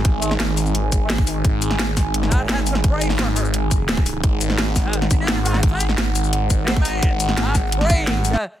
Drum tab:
HH |x-x-x-o-x-x-x-o-|x-x-x-o-x-x-x-o-|x-x-x-o-x-x-x-o-|x-x-x-o-x-x-x-o-|
SH |--x---xx--x---x-|--x---x---x---x-|--x---xx--x---x-|--x---x---x---x-|
SD |---oo-------o---|---oo-o--o--o--o|---oo-------o---|---oo-o--o--o--o|
BD |o---------o--o--|o-----o---o-----|o---------o--o--|o-----o---o-----|

HH |x-x-x-o-x-x-x-o-|x-x-x-o-x-x-x-o-|
SH |--x---xx--x---x-|--x---x---x---x-|
SD |---oo-------o---|---oo-o--o--o--o|
BD |o---------o--o--|o-----o---o-----|